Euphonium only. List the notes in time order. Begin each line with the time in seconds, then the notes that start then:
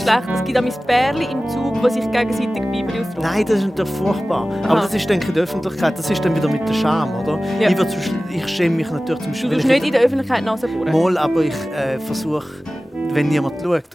Already playing: G3
0.15 F3
0.27 F#3
0.60 D3
0.84 D3
1.41 A#3
1.70 A3
2.55 G3
2.87 F3
3.14 D#3
3.47 D3
3.68 D#3
3.75 D3
4.19 A3
4.31 G3
4.75 F3
4.89 G3
5.46 D3
5.77 D3
6.03 D3
6.47 A3
6.59 A3
7.05 F#3
7.18 G3
8.10 F3
8.33 G3
8.64 A3
8.89 B3
9.20 A3
9.47 E3
10.37 B3
10.62 C4
10.94 D4
11.19 E4
11.50 D4
11.76 A3
12.66 A3
12.92 B3
13.23 C4
13.50 D4